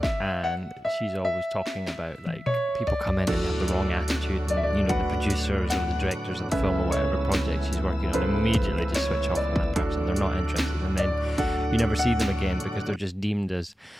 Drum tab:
CC |----------------|x---------------|----------------|----------------|
HH |----------------|x-x-x-x-x-x-x-x-|x-x-x-x-x-x-x-x-|x-x-x-x-x-x-x-x-|
SD |o-------oo------|----o-------o---|----o-------o---|----o-------o---|
T1 |-----------o----|----------------|----------------|----------------|
T2 |------------o---|----------------|----------------|----------------|
FT |--------------oo|----------------|----------------|----------------|
BD |o---------------|o-------o-------|o---------o----o|o-------o-------|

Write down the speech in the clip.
and she's always talking about like people come in and they have the wrong attitude, and you know the producers or the directors of the film or whatever project she's working on immediately just switch off from that person. They're not interested, and then you never see them again because they're just deemed as